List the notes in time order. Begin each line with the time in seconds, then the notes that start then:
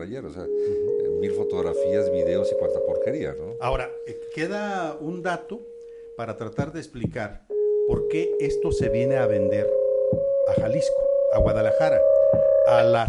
0.44 G#4
0.88 A#4
1.76 C#5
2.19 C5
2.64 A#4
6.59 kick, closed hi-hat
7.04 kick
7.50 G#4, closed hi-hat
7.94 A#4, kick
8.33 closed hi-hat
8.80 C#5, kick
9.09 C5
9.26 closed hi-hat
9.71 C5
10.12 C#5, kick, closed hi-hat
10.40 C5
10.57 kick
11.03 C#5, closed hi-hat
11.29 D#5
11.41 D#5
11.46 C#5, kick, closed hi-hat
11.86 closed hi-hat
12.33 kick, closed hi-hat
12.78 closed hi-hat